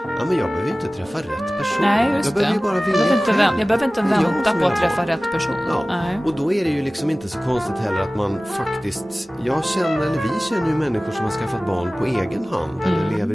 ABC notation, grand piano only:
X:1
M:4/4
L:1/8
Q:"Swing" 1/4=182
K:Ablyd
V:1 name="Grand piano" clef=bass
F,,,2 [=A,B,CD] z F,,,2 [A,B,CD] z | A,,2 [A,B,CG] z [E,,G,]2 [A,B,CG] z | E,,2 [A,B,CG] z E,,2 [A,B,CG] z | [E,,G,]2 [A,B,CG] z E,,2 [A,B,CG] z |
[C,,=E,]2 [^G,B,C=E] z ^G,,,2 [G,B,CE] z | [K:F] [F,,A,]2 [F,G,A,E] z C,,2 [F,G,A,E] z | C,,2 [F,G,A,E] z C,,2 [F,G,A,E] z | [C,,E,]2 [F,G,A,E] z C,,2 [F,G,A,E] z |
[C,,E,]2 [F,G,A,E] z [C,,E,]2 [F,G,A,E] z | [C,,E,]2 [F,G,A,E] z C,,2 [F,G,A,E] z |]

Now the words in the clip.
ja men jag behöver ju inte träffa rätt person. Nej, just jag behöver det. ju bara vilja jag behöver inte, själv. vänta, jag behöver inte Det vänta på att träffa barn. rätt person. Ja, och då är det ju liksom inte så konstigt heller att man faktiskt, jag känner, eller vi känner ju människor som har skaffat barn på egen hand eller lever